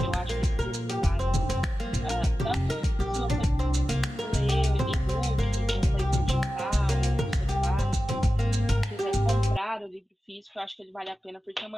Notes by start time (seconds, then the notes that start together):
Already playing: F3 F4
0.13 A#1, finger snap, shaker
0.29 A#3, open hi-hat, shaker
0.43 kick, open hi-hat, shaker
0.58 A#2 A#4, shaker
0.74 shaker
0.89 G4, open hi-hat, shaker
1.03 F1, kick, open hi-hat, shaker
1.19 C4, shaker
1.34 mid tom, shaker
1.49 F1 C4, open hi-hat, shaker
1.63 finger snap, kick, open hi-hat, shaker
1.80 A#3, open hi-hat, shaker
1.93 A#1, open hi-hat, shaker
2.09 A#4, open hi-hat, shaker
2.23 kick, open hi-hat, shaker
2.40 G4, mid tom, shaker
2.53 F1, finger snap, open hi-hat, shaker
2.70 A#4, open hi-hat, shaker
2.83 kick, open hi-hat, shaker
2.99 A#1 G4, shaker
3.14 shaker
3.30 D4, mid tom, open hi-hat, shaker
3.43 C2, kick, open hi-hat, shaker
3.59 C4, shaker
3.74 shaker
3.89 C2 A#3, open hi-hat, shaker
4.04 finger snap, open hi-hat, shaker
4.19 A#4, shaker
4.33 C2, open hi-hat, shaker
4.49 G4, open hi-hat, shaker
4.64 open hi-hat, shaker
4.79 C4, mid tom, shaker
4.93 C2, finger snap, kick, shaker
5.09 C4, open hi-hat, shaker
5.23 open hi-hat, shaker
5.38 G1 A#3, shaker
5.53 shaker
5.69 A#4, open hi-hat, shaker
5.83 C2, kick, open hi-hat, shaker
5.99 G4, shaker
6.13 mid tom, shaker
6.28 C2 C4, open hi-hat, shaker
6.43 finger snap, open hi-hat, shaker
6.59 C4, shaker
6.73 C2, open hi-hat, shaker
6.89 A#3, open hi-hat, shaker
7.03 open hi-hat, shaker
7.19 A#4, mid tom, shaker
7.33 C2, finger snap, kick, shaker
7.49 G4, open hi-hat, shaker
7.63 open hi-hat, shaker
7.78 G1 C4, shaker
7.93 kick, shaker
8.09 C4, mid tom, open hi-hat, shaker
8.23 G#1, kick, open hi-hat, shaker
8.39 A#3, shaker
8.53 shaker
8.69 G#1 A#4, open hi-hat, shaker
8.83 finger snap, open hi-hat, shaker
8.99 G4, shaker
9.13 G#1, open hi-hat, shaker
9.29 C4, open hi-hat, shaker
9.43 open hi-hat, shaker